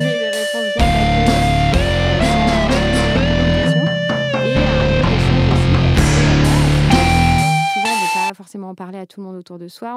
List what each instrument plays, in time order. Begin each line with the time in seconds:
Already playing: lead electric guitar D5
0.33 open hi-hat
0.79 fingered electric bass D1, distorted electric guitar D2 A2 D3, lead electric guitar F5, kick, open hi-hat
1.26 snare, open hi-hat
1.73 fingered electric bass F1, distorted electric guitar F2 C3 F3, lead electric guitar D5, kick, open hi-hat
2.19 fingered electric bass D1, distorted electric guitar D2 A2 D3, lead electric guitar F5, snare
2.46 snare
2.69 lead electric guitar D5, snare
2.94 snare
3.15 fingered electric bass E1, distorted electric guitar E2 B2 E3, lead electric guitar D5, high tom
3.39 high tom
3.63 high tom
3.86 mid tom
4.09 mid tom
4.33 lead electric guitar C5, mid tom
4.55 fingered electric bass D1, distorted electric guitar D2 A2 D3, mid tom
4.80 mid tom
5.02 fingered electric bass F1, distorted electric guitar F2 C3 F3, mid tom
5.27 floor tom
5.51 floor tom
5.74 floor tom
5.95 fingered electric bass D1, distorted electric guitar D2 A2 D3, kick, crash
6.44 open hi-hat
6.90 fingered electric bass E1, distorted electric guitar E2 B2 E3, lead electric guitar G5, snare, open hi-hat
7.38 open hi-hat
7.85 lead electric guitar A5, open hi-hat